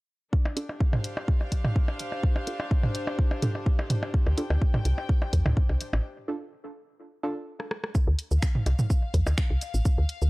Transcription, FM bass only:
4.26 D2
4.50 D2
4.85 C2
5.33 E2
5.45 D2
5.69 C2
5.93 A1
8.07 D2
8.31 D2
8.66 C2
9.14 E2
9.27 D2
9.50 C2
9.74 A1
9.98 D2
10.22 D2

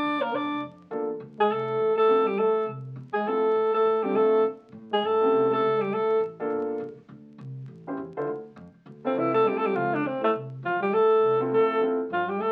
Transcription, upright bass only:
0.03 D2
0.32 A#1
0.42 G1
0.52 F1
0.61 F2
0.91 E2
1.20 D2
1.49 C2
1.78 A1
1.96 muted upright bass stroke
2.07 A#1
2.26 muted upright bass stroke
2.37 A1
2.66 C2
2.96 E2
3.14 muted upright bass stroke
3.26 F2
3.55 A#2
3.85 A2
4.14 D3
4.43 A#2
4.72 A2
5.02 G2
5.31 C2
5.60 C#2
5.90 D2
6.20 A1
6.50 G1
6.80 A#1
6.98 muted upright bass stroke
7.09 D2
7.38 C2
7.68 A1
7.97 E2
8.15 muted upright bass stroke
8.27 D2
8.56 F2
8.74 muted upright bass stroke
8.86 D2
9.15 C2
9.45 A1
9.74 C#2
10.04 D2
10.33 C2
10.62 A1
10.80 muted upright bass stroke
10.92 A#1
11.22 C2
11.51 F2
11.80 A2
12.10 G2
12.40 F2

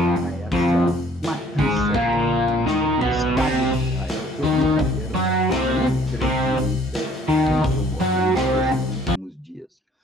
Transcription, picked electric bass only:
Already playing: F1
0.16 F1
0.52 F1
0.87 F1
1.59 G#1
1.95 A#1
2.66 D#2
3.02 B1
3.37 C2
3.72 C2
4.43 D#2
4.79 C2
5.15 F#2
5.50 C2
5.86 C2
6.22 C2
6.57 C2
7.28 D#2
7.64 C2
7.99 F#2
8.35 C2
8.71 C2
9.07 F1

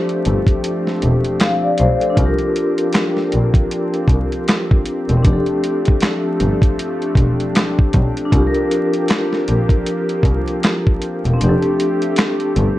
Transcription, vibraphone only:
Already playing: C4 D4 G4 A4 C5
1.41 F5
1.64 D5
1.80 C5
2.01 A4
2.10 D4
2.15 F4
2.20 G4
2.26 A#4
5.17 C4
5.23 D4
5.28 G4
5.33 A4
8.25 D4
8.30 F4
8.35 G4
8.41 A4
8.47 A#4
11.33 C4
11.38 D4
11.44 G4
11.49 A4

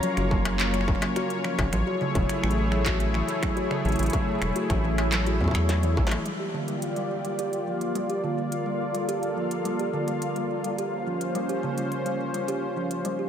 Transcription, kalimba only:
0.03 F#3
0.17 F#4
0.31 C#3
0.45 F#3
0.74 F#3
1.02 F#3
1.16 F#4
1.44 F3
1.73 F#3
1.87 F#4
2.01 C#3
2.15 F#3
2.43 F#3
2.72 F#3
2.86 F#4
3.14 E3
3.42 F#3
3.57 F#4
3.71 C#3
3.85 F#3
4.13 F#3
4.42 F#3
4.56 F#4
4.84 E3
5.12 F#3
5.26 F#4
5.41 F#3
5.55 F#3
5.69 F#3
5.83 E3
6.11 E3
6.25 G3
6.40 G4
6.54 D3
6.68 G3
6.96 G3
7.25 G3
7.39 G4
7.67 F3
7.95 G3
8.10 G4
8.24 D3
8.38 G3
8.66 G3
8.94 G3
9.09 G4
9.37 F3
9.65 G3
9.79 G4
9.94 D3
10.08 G3
10.36 G3
10.64 G3
10.78 G4
11.07 F3
11.35 G3
11.49 G4
11.63 C#3
11.77 G3
12.06 G3
12.34 G3
12.48 G4
12.77 F3
13.05 G3
13.19 G4

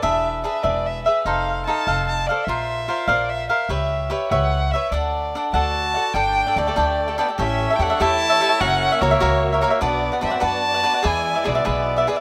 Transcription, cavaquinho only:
0.02 D4 G#4 B4 E5
0.44 D4 G#4 B4 E5
0.63 D4 G#4 B4 E5
1.06 G#4 B4 E5
1.26 D#4 A4 C5 F5
1.67 D#4 A4 C5 F5
1.88 D#4 A4 C5 F5
2.29 A4 C5 F5
2.48 F4 A#4 C5
2.88 F4 A#4 C5 F5
3.08 F4 A#4 C5 F5
3.49 A#4 C5 F5
3.69 G4 B4 C#5 E5
4.10 G4 B4 C#5 E5
4.31 G4 B4 C#5 E5
4.73 B4 C#5 E5
4.92 D4 A4 D5 F#5
5.35 D4 A4 D5 F#5
5.54 D4 A4 D5 F#5
5.94 A4 D5 F#5
6.15 D4 A4 D5 G5
6.47 A4 D5 G5
6.57 D4 A4 D5 G5
6.67 A4 D5 G5
6.76 D4 A4 D5 G5
7.08 A4 D5 G5
7.18 D4 A4 D5 G5
7.28 A4 D5 G5
7.38 G4 A4 C#5 E5
7.70 A4 C#5 E5
7.79 G4 A4 C#5 E5
7.90 A4 C#5 E5
8.00 G4 A4 C#5 E5
8.30 A4 C#5 E5
8.40 G4 A4 C#5 E5
8.49 A4 C#5 E5
8.60 F#4 A#4 C#5 E5
8.92 A#4 C#5 E5
9.01 F#4 A#4 C#5 E5
9.11 A#4 C#5 E5
9.20 F#4 A#4 C#5 E5
9.53 A#4 C#5 E5
9.61 F#4 A#4 C#5 E5
9.70 A#4 C#5 E5
9.81 D4 B4 D5 F#5
10.12 B4 D5 F#5
10.21 D4 B4 D5 F#5
10.30 B4 D5 F#5
10.40 D4 B4 D5 F#5
10.74 B4 D5 F#5
10.83 D4 B4 D5 F#5
10.94 B4 D5 F#5
11.03 G#4 B4 D5 E5
11.35 B4 D5 E5
11.44 G#4 B4 D5 E5
11.55 B4 D5 E5
11.65 G#4 B4 D5 E5
11.96 B4 D5 E5
12.07 G#4 B4 D5 E5
12.16 B4 D5 E5

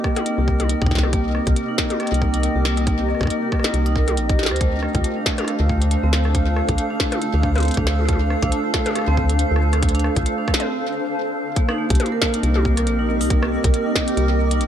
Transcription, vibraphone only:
0.04 A#3
0.16 D#4
0.26 A#3
0.38 G4
0.48 A#3
0.60 D#4
0.70 A#3
0.82 D#4
0.91 A#3
1.03 G4
1.13 A#3
1.25 D#4
1.35 A#3
1.47 G4
1.56 A#3
1.69 D#4
1.78 A#3
1.90 G4
2.00 A#3
2.12 D#4
2.22 A#3
2.34 D#4
2.43 A#3
2.56 G4
2.65 A#3
2.77 D#4
2.87 A#3
2.99 G4
3.09 A#3
3.21 D#4
3.30 A#3
3.42 G4
3.52 A#3
3.64 D#4
3.74 A#3
3.86 D#4
3.96 A#4
4.08 A#3
4.17 D#4
4.29 G4
4.39 G4
4.51 C5
4.61 A3
4.73 D4
4.83 A3
4.95 F4
5.04 A3
5.16 D4
5.26 A3
5.38 D4
5.48 A3
5.60 F4
5.70 A3
5.82 D4
5.91 A3
6.03 C4
6.13 A3
6.25 D4
6.35 A3
6.47 F4
6.56 A3
6.69 D4
6.78 A3
6.90 D4
7.00 A3
7.12 F4
7.22 A3
7.34 D4
7.43 A3
7.56 C4
7.65 A3
7.77 D4
7.87 A3
7.99 F4
8.09 A3
8.21 D4
8.30 A3
8.43 D4
8.52 A3
8.64 F4
8.74 A3
8.86 D4
8.96 A3
9.08 C4
9.17 A3
9.30 D4
9.39 A3
9.51 F4
9.61 A3
9.73 D4
9.83 A3
9.95 D4
10.04 A3
10.16 F4
10.26 A3
10.38 D4
10.48 A3
10.60 C4
11.56 A#3
11.69 D#4
11.78 A#3
11.90 G4
12.00 A#3
12.12 A#4
12.22 A#3
12.34 D#4
12.43 A#3
12.56 G4
12.65 A#3
12.77 A#4
12.87 A#3
12.99 D#4
13.09 A#3
13.21 D#4
13.30 A#3
13.43 G4
13.52 A#3
13.64 A#4
13.74 A#3
13.86 D#4
13.96 A#3
14.08 G4
14.17 A#3
14.30 A#4
14.39 A#3
14.51 D#4
14.61 A#3

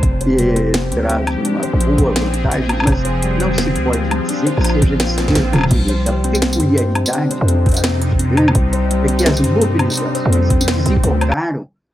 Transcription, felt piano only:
0.03 C4
0.21 C5
0.39 G3
0.56 C4
0.74 C4
0.92 C4
1.10 C4
1.27 C4
1.45 D4
1.63 C5
1.81 C4
1.98 C4
2.16 C4
2.34 C4
2.51 C4
2.69 C4
2.87 C4
3.05 C5
3.23 G3
3.40 C4
3.58 C4
3.75 C4
3.93 C4
4.11 C4
4.29 D4
4.46 C5
4.64 C4
4.82 C4
5.00 C4
5.18 C4
5.36 C4
5.53 C4
5.71 C4
5.89 C5
6.06 G3
6.24 C4
6.42 C4
6.60 C4
6.78 C4
6.95 C4
7.13 D4
7.31 C5
7.49 C4
7.66 C4
7.84 C4
8.02 C4
8.19 C4
8.37 C4
8.55 C4
8.73 C5
8.91 G3
9.09 C4
9.26 C4
9.44 C4
9.62 C4
9.79 C4
9.97 D4
10.15 C5
10.32 C4
10.50 C4
10.68 C4
10.86 C4
11.04 C4
11.21 C5

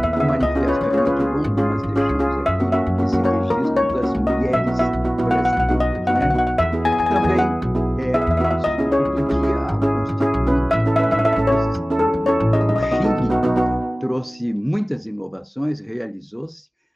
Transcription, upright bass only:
0.03 D#2
0.40 C#2
0.81 C#2
1.07 C#2
1.44 G#1
1.83 G#1
2.09 C#2
2.48 F#2
2.86 F#2
3.13 F#2
3.50 C#2
3.89 C#2
4.15 C2
4.53 B1
4.93 B1
5.19 B1
5.57 B1
5.95 F#2
6.20 B1
6.59 E2
6.98 E2
7.24 E2
7.62 B1
8.02 B1
8.27 E2
8.66 C#2
9.05 C#2
9.31 C#2
9.69 G#1
10.09 G#1
10.34 B1
10.73 A1
11.11 A1
11.36 A1
11.75 E2
12.13 E2
12.40 A1
12.78 B1
13.18 B1
13.43 B1

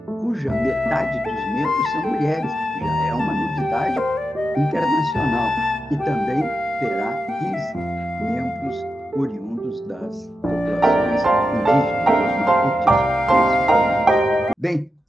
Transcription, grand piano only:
Already playing: F2 A3 D4 A4
0.08 A3
0.48 C2
0.86 A#3
1.26 A4
1.66 A#4
2.05 A4
2.43 A#3
2.81 D#2
3.20 A#3
3.58 G4
3.96 A#4
4.35 G4
4.75 A#3
5.15 C2
5.57 A#3
6.00 G4
6.42 A#4
6.84 G4
7.28 A#3
7.74 F2
8.21 A3
8.66 G4
9.13 A4
9.57 G4
10.01 A3
10.44 A#1
10.82 A#3 C4 D4 A4 A#4 E5 G5 A#5
11.24 C5 F5 A5 C6
11.65 A4 D5 F5 A5
12.06 A#3 C4 D4 A4 A#4 E5 G5 A#5
12.47 C5 F5 A5 C6
12.87 C2 D5 G5 A#5 D6
13.28 A#3 C4 D#4 G4 C5 F5 A5 C6
13.68 A#4 D#5 G5 A#5
14.07 G4 C5 D#5 G5
14.50 A#3

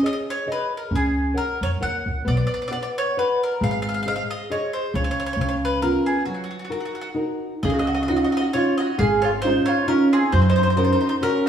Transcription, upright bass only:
0.91 C#2
1.61 F2
1.82 D#2
2.06 C#2
2.26 B1
3.61 G#1
4.94 C#2
5.36 C#2
7.63 C#2
8.99 G#1
10.33 F#2

